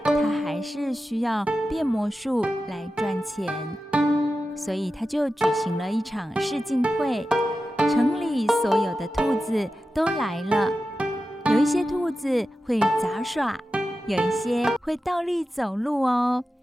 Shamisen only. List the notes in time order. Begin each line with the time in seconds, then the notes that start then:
0.08 D5
5.44 A4
7.31 A#4
7.79 A4
8.49 A#4
8.72 A4
9.18 D#4
9.75 G4
12.82 A4
14.67 A#4